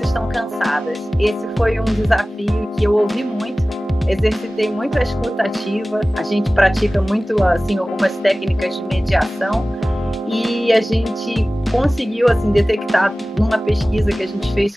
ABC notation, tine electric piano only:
X:1
M:4/4
L:1/16
Q:"Swing 16ths" 1/4=98
K:Fm
V:1 name="Tine electric piano"
[A,CF]3 [A,CF]4- [A,CF] [A,CF]6- [A,CF] z | [A,CF]3 [A,CF]4- [A,CF] [A,CF]4 [A,CF]2 [A,CF]2 | [A,CF]3 [A,CF]4- [A,CF] [A,CF]6- [A,CF] z | [A,CF]3 [A,CF]4- [A,CF] [A,CF]4 [A,CF]2 [A,CF]2 |
[A,CF]3 [A,CF]4- [A,CF] [A,CF]6- [A,CF] z | [A,CF]3 [A,CF]4- [A,CF] [A,CF]4 [A,CF]2 [A,CF]2 |]